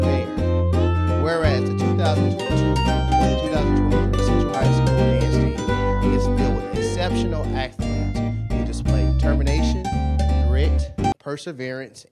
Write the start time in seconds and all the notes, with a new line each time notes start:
Already playing: F2 C5
0.01 F3 G#3 C4 D#4 F4 G#4 C5
0.25 C4 D#4 G#4
0.37 F2 F3 C4 D#4 A4 C5
0.73 F3 C4 D#4 A4
0.95 C4 D#4 A4
1.09 F3 C4 D#4 A4
1.31 C4 D#4 A4
1.44 G2 D3 F3 B3 D4 G4
1.80 D3 F3 B3 D4 G4
2.02 B3 D4 G4 D5
2.15 D3 F3 B3 D4 G4
2.37 B3 D4 G4 A#5
2.46 C2 C3 C5
2.50 G3 C4 D#4 G4 A#4 D5
2.76 A#5
2.85 C3 G3 C4 D#4 G4 D5 G5
3.07 C4 D#4 G4 D5
3.12 G5
3.20 C3 G3 C4 D#4 G4 C5 D5 D#5
3.42 C4 D#4 G4 D5
3.55 G1 D3 F3 B3 D4 G4 B4
3.90 D3 F3 B3 D4 G4 B4
4.13 B3 D4 G4 D5
4.18 B4
4.27 D3 F3 B3 D4 G4
4.49 B3 D4 G4
4.54 G5
4.61 C2 C3 G3 A#3 D#4 G4 A#4 D#5
4.86 C5
4.98 C3 G3 A#3 D#4 G4
5.19 A#3 D#4 G4 A#4
5.33 C3 G3 A#3 D#4 G4
5.55 A#3 D#4 G4 B4
5.67 G1 D3 G3 B3 D4 G4 B4
6.01 D3 G3 B3 D4 G4
6.24 B3 D4 G4
6.37 D3 G3 B3 D4 G4
6.60 B3 D4 G4
6.73 G1 D3 F3 A#3 D4 G4 A#4
7.09 D3 F3 A#3 D4 G4
7.43 D3 F3 A#3 D4 G4
7.79 G1 D3 G3 A#3 D#4 G4 F5
8.15 A1 D3 G3 A#3 D#4 G4
8.50 A#1 D3 G3 A#3 D#4 G4
8.85 C2 C3 G3 A#3 D#4 G4 D5
9.22 C3 G3 A#3 D#4 G4
9.47 A5
9.57 C3 G3 A#3 D#4 G4
9.84 G5
9.92 D2 D3 G3 C4 D4 G4
10.19 D5
10.29 D3 G3 C4 D4 G4
10.63 D3 G3 C4 D4 G4
10.98 G1 D3 F3 A#3 D4 G4
11.04 G5